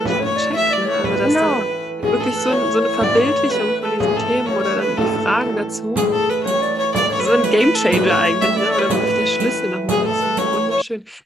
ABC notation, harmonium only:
X:1
M:6/8
L:1/8
Q:3/8=122
K:A
V:1 name="Harmonium" clef=bass
[A,,E,]6- | [A,,E,]6 | [A,,E,]6- | [A,,E,]6- |
[A,,E,]6- | [A,,E,]6 | [A,,E,]6- | [A,,E,]6- |
[A,,E,]6- | [A,,E,]6 | [A,,E,]6 |]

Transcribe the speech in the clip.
nicht mehr checkt. Ne? Also dass genau. dann wirklich so, so eine Verbildlichung von diesen Themen oder dann die Fragen dazu, so ein Gamechanger eigentlich, ne? oder wirklich der Schlüssel nochmal dazu. Wunderschön.